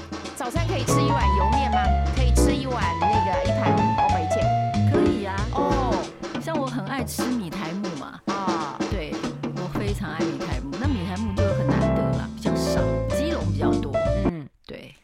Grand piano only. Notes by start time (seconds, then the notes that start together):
0.88 E3 G#3 B3 C#4 C#6
1.10 A#5
1.23 B5
1.41 A5
1.53 G#5
1.73 F#5
1.86 F5
2.37 F3 G#3 B3 D4
2.83 B5
3.02 G#5
3.15 A5
3.34 C#5
3.48 E5
3.65 E3 G#3 A3 C#4 G#5
3.79 A5
3.98 G#5
4.12 F#5
4.31 E5
4.44 F5
4.94 F3 G#3 C4 D4
5.57 F#3 B3 C#4 F#4
11.38 D5
11.51 C5
11.68 E3 G3 A3 C4
11.82 E5
12.46 E3 F#3 A3 C4
12.66 D5
12.79 C5
13.11 D5
13.61 F3 A3 A#3 D4
13.94 E5
14.07 D5
14.25 F3 A3 A#3 C4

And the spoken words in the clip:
早餐可以吃一碗油面吗？可以吃一碗那个一盘欧北切？可以呀、啊。哦，像我很爱吃米苔木嘛。啊，对。我非常爱米苔木，那米苔木就很难得了，比较少，基隆比较多。嗯，对。